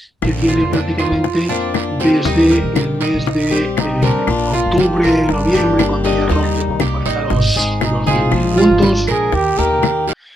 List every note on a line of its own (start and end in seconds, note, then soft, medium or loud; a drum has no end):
0.22 0.59 A#1 medium
0.22 0.72 D3 medium
0.22 0.73 A#3 medium
0.22 0.73 C4 medium
0.22 0.73 F4 medium
0.22 high bongo medium
0.22 high conga soft
0.22 long guiro medium
0.22 claves medium
0.48 0.73 F4 medium
0.48 high conga soft
0.60 1.09 F2 medium
0.73 1.23 D3 soft
0.73 1.24 A#3 soft
0.73 1.24 C4 soft
0.73 0.98 D4 medium
0.73 1.24 F4 soft
0.73 high bongo soft
0.73 high conga medium
0.73 short guiro medium
0.98 1.48 F4 medium
0.98 high conga soft
0.98 short guiro medium
0.98 claves medium
1.11 2.09 F2 medium
1.24 muted steel-string acoustic guitar stroke soft
1.24 high bongo medium
1.24 high conga soft
1.24 long guiro medium
1.49 1.74 A#3 soft
1.49 1.75 C4 medium
1.49 1.99 D4 medium
1.49 1.74 F4 medium
1.49 high conga soft
1.74 1.99 D3 soft
1.74 1.99 A#3 soft
1.74 1.99 C4 soft
1.74 1.98 F4 soft
1.74 high bongo medium
1.74 low bongo medium
1.74 high conga soft
1.74 short guiro medium
1.74 claves medium
2.00 2.25 A#3 soft
2.00 2.25 C4 medium
2.00 2.24 F4 medium
2.00 2.25 G4 medium
2.00 short guiro medium
2.25 2.61 D#2 medium
2.25 2.74 D#3 medium
2.25 2.75 G3 medium
2.25 2.76 C4 medium
2.25 2.50 D#4 medium
2.25 2.76 G4 medium
2.25 high bongo medium
2.25 high conga soft
2.25 long guiro medium
2.51 3.00 A#4 medium
2.51 high bongo soft
2.51 high conga soft
2.63 3.11 A#1 medium
2.75 3.25 D#3 soft
2.75 3.26 G3 soft
2.75 3.26 C4 soft
2.75 3.27 G4 soft
2.75 high bongo medium
2.75 high conga medium
2.75 short guiro medium
2.75 claves medium
3.01 3.51 D#4 medium
3.01 high conga soft
3.01 short guiro medium
3.14 4.11 A#1 medium
3.26 muted steel-string acoustic guitar stroke medium
3.26 high bongo medium
3.26 high conga soft
3.26 long guiro medium
3.51 3.76 G3 soft
3.51 3.76 C4 medium
3.51 3.76 G4 medium
3.51 4.01 G4 medium
3.51 high bongo soft
3.51 high conga soft
3.77 4.01 D#3 soft
3.77 4.02 G3 soft
3.77 4.02 C4 medium
3.77 4.05 D#4 medium
3.77 4.01 G4 soft
3.77 high bongo medium
3.77 low bongo medium
3.77 high conga soft
3.77 short guiro medium
3.77 claves medium
4.02 4.28 G3 medium
4.02 4.27 C4 medium
4.02 4.57 D4 medium
4.02 4.27 G4 medium
4.02 4.27 A#4 medium
4.02 high bongo soft
4.02 high conga medium
4.02 short guiro medium
4.27 4.64 A#1 medium
4.27 4.77 D3 medium
4.27 4.78 A#3 medium
4.27 4.78 D4 medium
4.27 4.78 F4 medium
4.27 high bongo medium
4.27 high conga soft
4.27 long guiro medium
4.27 claves medium
4.52 5.02 F4 medium
4.52 4.82 F4 medium
4.52 high conga soft
4.66 5.02 G1 medium
4.78 5.28 D3 soft
4.78 5.28 A#3 medium
4.78 5.28 D4 soft
4.78 5.29 F4 soft
4.78 5.05 G4 medium
4.78 high bongo medium
4.78 high conga medium
4.78 short guiro medium
5.03 5.28 A#1 medium
5.03 5.33 F4 medium
5.03 5.53 A#4 medium
5.03 high conga soft
5.03 short guiro medium
5.03 claves medium
5.29 5.53 G1 medium
5.29 5.56 D4 medium
5.29 muted steel-string acoustic guitar stroke medium
5.29 high bongo medium
5.29 high conga soft
5.29 long guiro medium
5.54 6.26 G1 medium
5.54 5.78 G3 soft
5.54 5.79 A#3 medium
5.54 5.78 D4 medium
5.54 6.02 D4 medium
5.54 5.78 G4 medium
5.54 6.03 G4 medium
5.54 high conga soft
5.79 6.03 G3 soft
5.79 6.04 A#3 soft
5.79 6.03 D4 medium
5.79 6.03 G4 soft
5.79 high bongo medium
5.79 low bongo medium
5.79 high conga soft
5.79 short guiro medium
5.79 claves medium
6.04 6.28 G3 medium
6.04 6.29 A#3 soft
6.04 6.29 D4 medium
6.04 6.28 G4 medium
6.04 6.29 D#5 medium
6.04 short guiro medium
6.29 6.66 D#2 medium
6.29 6.79 D#3 medium
6.29 6.78 G3 medium
6.29 6.79 A#3 medium
6.29 6.79 D#4 medium
6.29 6.80 D#4 medium
6.29 6.80 G4 medium
6.29 high bongo medium
6.29 high conga soft
6.29 long guiro medium
6.55 high bongo soft
6.55 high conga soft
6.68 7.04 C2 medium
6.79 7.29 G3 soft
6.79 7.30 A#3 medium
6.79 7.30 D#4 medium
6.79 7.05 G4 medium
6.79 7.30 G4 medium
6.79 high bongo medium
6.79 high conga medium
6.79 short guiro medium
6.79 claves medium
7.06 7.30 A1 medium
7.06 7.55 D#4 medium
7.06 high conga soft
7.06 short guiro medium
7.30 7.55 G#1 medium
7.30 muted steel-string acoustic guitar stroke soft
7.30 high bongo medium
7.30 high conga soft
7.30 long guiro medium
7.56 8.28 G#1 medium
7.56 7.80 G#3 medium
7.56 7.81 C4 soft
7.56 7.81 D#4 medium
7.56 7.80 G#4 medium
7.56 8.05 G#4 medium
7.56 high bongo soft
7.56 high conga soft
7.81 8.06 G#3 soft
7.81 8.06 C4 soft
7.81 8.06 D#4 medium
7.81 8.05 G#4 medium
7.81 high bongo medium
7.81 low bongo medium
7.81 high conga soft
7.81 short guiro medium
7.81 claves medium
8.06 8.31 G#3 medium
8.06 8.31 C4 medium
8.06 8.31 D#4 medium
8.06 8.55 F4 medium
8.06 8.31 G#4 medium
8.06 8.56 G#4 medium
8.06 high bongo soft
8.06 high conga medium
8.06 short guiro medium
8.31 8.68 A#1 medium
8.31 8.80 F3 medium
8.31 8.81 G#3 medium
8.31 8.82 D4 medium
8.31 8.82 F4 medium
8.31 high bongo medium
8.31 high conga soft
8.31 long guiro medium
8.31 claves medium
8.57 9.06 F4 medium
8.57 9.05 F4 medium
8.57 high conga soft
8.70 9.06 G#1 medium
8.81 9.31 F3 soft
8.81 9.32 G#3 soft
8.81 9.32 D4 soft
8.81 9.32 F4 soft
8.81 high bongo medium
8.81 high conga medium
8.81 short guiro medium
9.07 9.32 A#1 medium
9.07 9.36 G#4 medium
9.07 9.57 A#4 medium
9.07 high conga soft
9.07 short guiro medium
9.07 claves medium
9.32 9.57 D#2 loud
9.32 9.60 G4 medium
9.32 muted steel-string acoustic guitar stroke soft
9.32 high bongo medium
9.32 high conga soft
9.32 long guiro medium
9.57 10.13 D#2 medium
9.57 9.82 A#3 soft
9.57 9.82 D#4 medium
9.57 9.82 G4 medium
9.57 10.07 G4 medium
9.57 10.09 A#4 loud
9.57 high conga soft
9.82 10.07 D#3 medium
9.82 10.07 A#3 soft
9.82 10.07 D#4 medium
9.82 10.06 G4 medium
9.82 high bongo medium
9.82 low bongo medium
9.82 high conga soft
9.82 short guiro medium
9.82 claves medium
10.08 10.13 A#3 soft
10.08 10.13 D#4 medium
10.08 10.13 G4 medium
10.08 10.13 F5 medium
10.08 short guiro medium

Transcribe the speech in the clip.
que tiene prácticamente desde el mes de eh, octubre, noviembre, cuando ya rompe con fuerza los, los 10.000 puntos. Una,